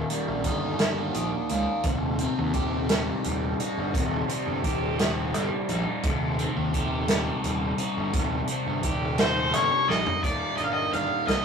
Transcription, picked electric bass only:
0.27 0.41 A#1 medium
0.44 1.15 G1 medium
1.15 1.29 A#1 medium
1.51 1.64 C#2 medium
1.84 2.25 D#1 loud
2.38 2.51 D#2 medium
2.54 3.09 D#1 medium
3.26 3.52 D#1 medium
3.77 3.91 G1 medium
3.94 4.22 D#1 medium
4.47 4.61 G1 medium
4.64 5.34 D#1 medium
5.34 5.47 G1 medium
5.69 5.83 A#1 medium
6.04 6.45 D#1 loud
6.56 6.70 D#2 medium
6.74 7.28 D#1 medium
7.44 7.71 D#1 medium
7.97 8.10 G1 medium
8.13 8.41 D#1 loud
8.66 8.80 G1 medium
8.83 9.53 D#1 medium
9.53 9.67 G1 medium
9.89 10.02 A#1 medium
10.23 10.37 D#1 medium
10.59 10.86 G1 medium
10.93 11.07 G1 medium
11.28 11.45 C2 medium

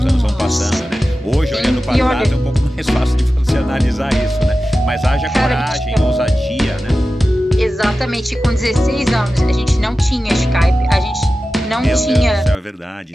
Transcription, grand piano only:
0.39 0.64 B3 medium
0.39 0.64 D#4 medium
0.39 0.65 E4 medium
0.39 0.65 F#4 medium
0.39 0.69 G#5 medium
0.72 1.00 E5 medium
1.93 2.83 B3 medium
1.93 2.83 D#4 medium
1.93 2.83 E4 medium
1.93 2.84 G#4 medium
2.86 3.11 B3 medium
2.86 3.12 D#4 medium
2.86 3.12 E4 medium
2.86 3.13 F#4 medium
3.47 4.37 B3 medium
3.47 4.37 D#4 medium
3.47 4.38 E4 medium
3.47 4.38 G#4 medium
5.96 6.21 B3 medium
5.96 6.21 D#4 medium
5.96 6.22 E4 medium
5.96 6.22 G#4 medium
6.88 7.13 B3 medium
6.88 7.14 D#4 medium
6.88 7.14 E4 medium
6.88 7.15 G#4 medium
8.73 8.99 B3 medium
8.73 8.99 D#4 medium
8.73 9.00 E4 medium
8.73 9.01 F#4 medium
9.36 9.83 B3 medium
9.36 9.84 D#4 medium
9.36 9.84 E4 medium
9.36 9.85 F#4 medium
9.99 10.28 G#5 medium
10.28 10.91 B3 medium
10.28 10.91 C#4 medium
10.28 10.92 E4 medium
10.28 10.92 G#4 medium
10.28 10.48 F#5 medium
10.50 10.89 E5 medium
11.84 12.31 B3 medium
11.84 12.32 D#4 medium
11.84 12.32 E4 medium
11.84 12.33 G#4 medium

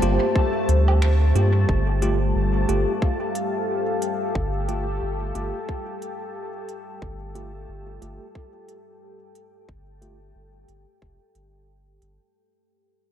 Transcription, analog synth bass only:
0.02 0.19 G1 medium
0.69 1.33 D2 medium
1.35 1.65 G2 medium
1.69 2.33 G1 loud
2.35 2.65 G1 medium
2.69 2.86 G1 medium
4.35 4.99 G1 loud
5.02 5.32 G1 medium
5.35 5.52 G1 medium
7.02 7.66 G1 medium
7.69 7.98 G1 medium
8.02 8.19 G1 medium
9.69 10.33 G1 medium
10.35 10.65 G1 medium
10.69 10.85 G1 medium
11.02 11.19 F1 medium
11.35 11.99 G1 medium
12.02 12.19 G1 medium

